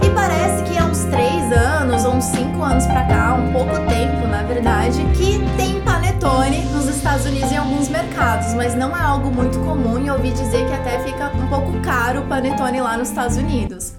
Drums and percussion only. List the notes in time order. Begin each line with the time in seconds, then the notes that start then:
0.02 kick, floor tom
0.79 snare
1.17 floor tom
1.56 kick
2.13 floor tom
2.34 snare
2.53 floor tom
2.91 floor tom
3.10 kick, floor tom
3.89 snare
4.28 floor tom
5.06 kick
5.25 floor tom
5.47 snare
5.66 high tom
5.86 mid tom
6.05 floor tom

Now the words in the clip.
E parece que há uns 3 anos ou uns 5 anos pra cá, um pouco tempo, na verdade, que tem panetone nos Estados Unidos em alguns mercados, mas não é algo muito comum e ouvi dizer que até fica um pouco caro o panetone lá nos Estados Unidos.